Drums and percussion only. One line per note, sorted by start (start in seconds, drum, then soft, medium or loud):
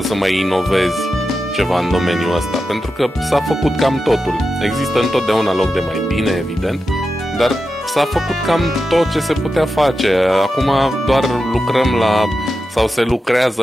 0.04 snare loud
0.04 closed hi-hat medium
0.19 closed hi-hat soft
0.35 open hi-hat medium
0.66 kick medium
0.66 closed hi-hat medium
0.97 closed hi-hat medium
1.13 kick medium
1.28 snare loud
1.28 closed hi-hat medium
1.59 kick medium
1.59 open hi-hat medium
1.76 snare soft
1.91 kick loud
1.91 closed hi-hat medium
2.07 closed hi-hat soft
2.22 closed hi-hat medium
2.38 kick medium
2.38 closed hi-hat soft
2.53 snare loud
2.53 closed hi-hat medium
2.69 closed hi-hat soft
2.84 kick medium
2.84 closed hi-hat medium
3.15 kick medium
3.15 closed hi-hat medium
3.32 closed hi-hat soft
3.47 closed hi-hat medium
3.62 kick medium
3.62 closed hi-hat soft
3.78 snare loud
3.78 closed hi-hat medium
3.94 closed hi-hat soft
4.09 open hi-hat medium
4.40 kick loud
4.40 closed hi-hat medium
4.56 closed hi-hat soft
4.71 closed hi-hat medium
4.87 snare soft
4.87 closed hi-hat soft
5.02 snare loud
5.02 closed hi-hat medium
5.18 closed hi-hat soft
5.33 open hi-hat medium
5.64 kick medium
5.64 closed hi-hat medium
5.95 closed hi-hat medium
6.11 kick medium
6.26 snare loud
6.26 closed hi-hat medium
6.57 kick medium
6.57 open hi-hat medium
6.88 kick loud
6.88 closed hi-hat medium
7.04 closed hi-hat soft
7.19 closed hi-hat medium
7.34 closed hi-hat soft
7.49 snare loud
7.49 closed hi-hat medium
7.66 closed hi-hat soft
7.81 open hi-hat medium
8.12 kick medium
8.12 closed hi-hat medium
8.28 closed hi-hat soft
8.43 closed hi-hat medium
8.59 kick medium
8.59 closed hi-hat soft
8.75 snare loud
8.75 closed hi-hat loud
8.90 closed hi-hat soft
9.05 kick medium
9.05 open hi-hat medium
9.36 kick loud
9.36 closed hi-hat medium
9.52 closed hi-hat soft
9.68 closed hi-hat medium
9.83 closed hi-hat soft
9.98 snare loud
9.98 closed hi-hat medium
10.14 closed hi-hat soft
10.29 open hi-hat medium
10.60 kick medium
10.60 closed hi-hat medium
10.91 closed hi-hat medium
11.08 kick medium
11.22 snare loud
11.22 closed hi-hat medium
11.54 kick medium
11.54 open hi-hat medium
11.85 kick loud
11.85 closed hi-hat medium
12.00 closed hi-hat soft
12.15 closed hi-hat medium
12.31 kick medium
12.31 closed hi-hat soft
12.47 snare loud
12.47 closed hi-hat medium
12.63 closed hi-hat soft
12.78 kick medium
12.78 closed hi-hat medium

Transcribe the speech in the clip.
să mai inovezi ceva în domeniul ăsta, pentru că s-a făcut cam totul. Există întotdeauna loc de mai bine, evident, dar s-a făcut cam tot ce se putea face. Acum doar lucrăm la, sau se lucrează